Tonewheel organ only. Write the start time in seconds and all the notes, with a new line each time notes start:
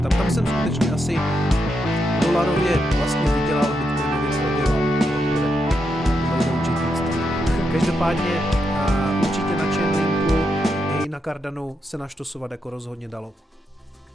2.56 G4
2.91 B4
3.25 A4
4.12 G4
4.60 F#4 G4
5.32 D4
5.67 E4
6.04 E4
8.18 D4
8.53 D4
8.87 G4
9.75 G4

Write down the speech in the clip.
tam, tam jsem skutečně asi dolarově vlastně vydělal, bitcoinově prodělal, jo, to bude dobrý do účetnictví. Každopádně uh, určitě na Chainlinku i na Cardanu se naštosovat jako rozhodně dalo.